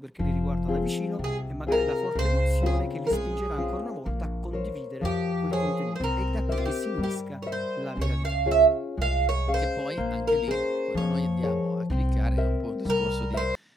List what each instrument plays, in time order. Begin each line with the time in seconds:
0.19 upright bass F1, nylon-string guitar F3
0.68 nylon-string guitar C4 F4 G#4
1.19 upright bass C2, nylon-string guitar C3
1.24 twelve-string acoustic guitar G#4
1.67 nylon-string guitar C4 F4 G#4
1.72 twelve-string acoustic guitar A#4
2.15 upright bass C#2, nylon-string guitar C#3, twelve-string acoustic guitar C5
2.62 nylon-string guitar C4 C#4 F4, twelve-string acoustic guitar G#4
3.07 nylon-string guitar G#3, twelve-string acoustic guitar A#4
3.11 upright bass B1, twelve-string acoustic guitar G#4
3.57 nylon-string guitar C4 C#4 F4
4.05 upright bass A#1, nylon-string guitar A#3
4.53 nylon-string guitar A#4 C5 C#5
5.01 upright bass F2, nylon-string guitar F3, twelve-string acoustic guitar G4
5.51 twelve-string acoustic guitar G#4, nylon-string guitar A#4 C5 C#5
5.96 twelve-string acoustic guitar C5
6.00 upright bass C2, nylon-string guitar C4, twelve-string acoustic guitar A#4
6.49 twelve-string acoustic guitar G4, nylon-string guitar A#4 C5 E5
6.58 twelve-string acoustic guitar F4
6.66 twelve-string acoustic guitar G4
6.98 upright bass G2, nylon-string guitar G3
7.03 twelve-string acoustic guitar G4
7.42 nylon-string guitar A#4 C5, twelve-string acoustic guitar C#5
7.47 nylon-string guitar E5
7.52 twelve-string acoustic guitar C5
7.96 upright bass C#2, nylon-string guitar C#4
8.02 twelve-string acoustic guitar C#5
8.25 twelve-string acoustic guitar F5
8.46 nylon-string guitar F4 G#4 C#5
8.51 twelve-string acoustic guitar E5
8.97 upright bass C2, nylon-string guitar G#3
9.02 twelve-string acoustic guitar F5
9.29 twelve-string acoustic guitar C#5
9.48 nylon-string guitar C#4 G#4 F5
9.54 twelve-string acoustic guitar C5
9.98 upright bass A#1, nylon-string guitar A#3
10.27 twelve-string acoustic guitar A#4
10.48 nylon-string guitar C#4 G#4 A#4, twelve-string acoustic guitar C5
10.94 upright bass F2, nylon-string guitar F3, twelve-string acoustic guitar C#5
11.43 nylon-string guitar G#4 A#4 C#5
11.90 upright bass C2, nylon-string guitar C4
12.38 nylon-string guitar A#4 C5 E5
12.85 upright bass C2, nylon-string guitar G3
12.90 twelve-string acoustic guitar A#4
13.33 nylon-string guitar A#4 C5 E5, twelve-string acoustic guitar C5